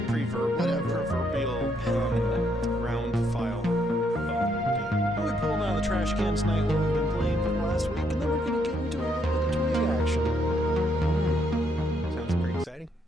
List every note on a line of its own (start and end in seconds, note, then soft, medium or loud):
0.08 4.13 A#1 medium
0.08 0.33 A#2 loud
0.08 4.11 A#3 medium
0.08 4.11 F4 medium
0.08 4.11 C#5 medium
0.34 0.51 A#2 medium
0.34 0.61 A#4 medium
0.59 0.76 F3 loud
0.59 1.11 C#5 loud
0.85 0.95 A#2 medium
1.10 1.27 F2 medium
1.10 1.37 D#5 loud
1.35 1.60 A#2 medium
1.35 1.88 C#5 loud
1.61 1.71 C#3 medium
1.86 2.03 A#2 loud
1.86 2.13 C5 medium
2.12 2.22 A#2 medium
2.12 3.13 A#4 medium
2.37 2.54 F3 medium
2.63 2.87 A#2 medium
2.88 2.98 A#2 medium
3.13 3.38 A#2 loud
3.39 3.56 A#2 medium
3.64 3.81 F3 medium
3.64 4.17 A#4 loud
3.90 4.00 A#2 medium
4.15 8.19 G#1 medium
4.15 4.32 D#2 medium
4.15 8.18 G#3 medium
4.15 6.17 D#4 medium
4.15 8.18 C5 medium
4.15 5.19 F5 loud
4.41 4.65 G#2 medium
4.66 4.76 C3 medium
4.91 5.08 G#2 medium
5.17 5.27 G#2 medium
5.17 6.18 D#5 loud
5.42 5.59 D#3 medium
5.68 5.92 G#2 medium
5.93 6.03 G#2 medium
6.18 6.43 G#2 loud
6.18 8.20 F4 medium
6.18 6.71 G#4 loud
6.44 6.61 G#2 medium
6.69 6.86 D#3 loud
6.69 7.22 A#4 medium
6.95 7.05 G#2 medium
7.20 7.37 D#2 medium
7.20 7.97 C5 medium
7.46 7.62 G#2 medium
7.71 7.95 D#2 medium
7.96 8.21 D#2 loud
8.22 12.26 D#2 medium
8.22 8.32 D#2 medium
8.22 12.25 F#3 medium
8.22 12.25 D#4 medium
8.22 10.23 A#4 medium
8.22 8.69 A#4 loud
8.47 8.64 A#3 medium
8.73 8.97 D#2 medium
8.98 9.08 D#2 medium
8.98 9.22 D#5 loud
9.23 9.48 D#2 medium
9.23 10.01 C5 loud
9.49 9.66 D#2 medium
9.74 9.91 A#3 loud
10.00 10.10 D#2 medium
10.00 12.03 A#4 loud
10.25 10.42 A#2 medium
10.25 12.27 G#4 medium
10.51 10.75 D#2 medium
10.76 10.86 F#3 medium
11.02 11.18 D#2 loud
11.27 11.37 D#2 medium
11.52 11.69 A#3 medium
11.78 12.02 D#2 medium
12.03 12.13 D#2 medium
12.29 12.53 F2 loud
12.29 12.64 G#3 medium
12.29 12.64 F4 medium
12.29 12.64 C5 medium
12.54 12.64 F2 medium
12.54 12.64 G#4 medium